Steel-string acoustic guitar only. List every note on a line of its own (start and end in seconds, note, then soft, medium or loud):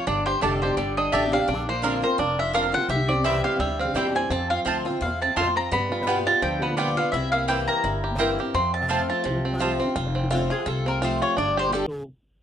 0.07 0.74 G2 medium
0.41 0.76 D3 medium
0.41 0.76 G3 medium
0.41 0.76 D4 medium
0.41 0.77 G4 medium
0.77 1.12 D3 medium
1.13 1.32 D3 medium
1.13 1.32 G3 medium
1.13 1.33 D4 medium
1.13 1.31 G4 medium
1.32 1.48 D4 medium
1.32 1.47 G4 medium
1.48 2.15 A#2 medium
1.82 2.02 D3 medium
1.82 2.02 A#3 loud
1.82 2.03 C4 medium
1.82 2.01 F4 loud
2.02 2.19 C4 medium
2.02 2.18 F4 medium
2.18 2.86 F2 medium
2.53 2.73 D3 medium
2.53 2.73 A#3 medium
2.53 2.73 C4 loud
2.53 2.71 F4 medium
2.72 2.89 C4 medium
2.72 2.88 F4 medium
2.89 3.57 C3 medium
3.24 3.58 E3 medium
3.24 3.58 G3 loud
3.24 3.59 C4 medium
3.24 3.59 E4 medium
3.60 4.27 G2 medium
3.95 4.14 E3 medium
3.95 4.14 G3 medium
3.95 4.15 C4 medium
3.95 4.14 E4 medium
4.15 4.31 C4 soft
4.15 4.30 E4 medium
4.31 4.98 F2 medium
4.65 4.84 F3 medium
4.65 4.85 A3 medium
4.65 4.85 C4 medium
4.65 4.84 F4 loud
4.85 5.01 C4 soft
4.85 5.00 F4 medium
5.01 5.35 E4 medium
5.36 5.70 F3 medium
5.71 6.06 G3 medium
6.07 6.41 G3 medium
6.07 6.42 B3 medium
6.07 6.42 F4 loud
6.42 7.10 D3 medium
6.77 6.96 G3 medium
6.77 6.97 B3 medium
6.77 6.96 F4 loud
6.97 7.14 B3 soft
6.97 7.12 F4 medium
7.14 7.81 C3 medium
7.48 7.82 E3 medium
7.48 7.83 A#3 medium
7.48 7.83 C4 loud
7.48 7.83 E4 loud
7.84 8.51 G2 medium
8.18 8.38 E3 medium
8.18 8.38 A#3 loud
8.18 8.38 C4 medium
8.18 8.38 E4 medium
8.39 8.55 C4 soft
8.39 8.54 E4 medium
8.54 9.22 F2 medium
8.89 9.23 F3 medium
8.89 9.23 A3 medium
8.89 9.24 C4 medium
8.89 9.24 F4 medium
9.24 9.92 C3 loud
9.59 9.79 F3 medium
9.59 9.79 A3 medium
9.59 9.80 C4 medium
9.59 9.78 F4 loud
9.80 9.96 C4 soft
9.80 9.95 F4 medium
9.96 10.63 F2 medium
10.31 10.50 F3 loud
10.31 10.50 A3 medium
10.31 10.51 C4 medium
10.31 10.49 F4 loud
10.50 10.67 C4 medium
10.50 10.66 F4 medium
10.66 11.34 C3 medium
11.02 11.36 F3 medium
11.02 11.36 A3 loud
11.02 11.36 C4 medium
11.02 11.37 F4 medium
11.38 11.87 G2 loud
11.72 11.87 D3 loud
11.72 11.87 G3 loud
11.72 11.87 D4 medium
11.72 11.87 G4 loud